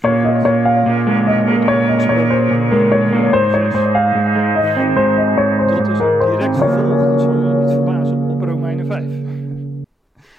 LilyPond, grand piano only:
\new Staff \with { instrumentName = "Grand piano" } { \time 4/4 \key bes \minor \tempo 4 = 146 des''8 ees''8 des''8 f''4. ees''4 | des''8 ees''8 des''8 c''8 r8 bes'8 des''4 | c''8 des''8 c''8 f''4. ees''4 | c''8 ees''8 des''8 c''8 r8 bes'8 c''4 |
des''2. r4 | r1 | }